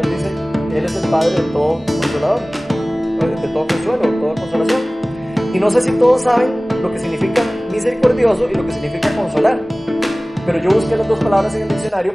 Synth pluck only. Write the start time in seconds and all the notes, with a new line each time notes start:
0.03 A3 D4 E4 A4
0.54 A3 D4 E4 A4
1.03 A3 D4 E4 A4
1.37 A3 D4 E4 A4
1.88 A3 D4 E4 A4
2.70 A3 C4 E4 A4
3.21 A3 C4 E4 A4
3.70 A3 C4 E4 A4
4.03 A3 C4 E4 A4
4.54 A3 C4 E4 A4
5.36 A3 C4 E4 A4
5.88 A3 C4 E4 A4
6.37 A3 C4 E4 A4
6.70 A3 C4 E4 A4
7.21 A3 C4 E4 A4
8.03 A3 D4 E4 A4
8.54 A3 D4 E4 A4
9.03 A3 D4 E4 A4
9.36 A3 D4 E4 A4
9.87 A3 D4 E4 A4
10.70 A3 D4 E4 A4
11.21 A3 D4 E4 A4
11.70 A3 D4 E4 A4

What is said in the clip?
Él dice, Él es el Padre de todo consolador, de todo consuelo, toda consolación. Y no sé si todos saben lo que significa misericordioso y lo que significa consolar. Pero yo busqué las dos palabras en el diccionario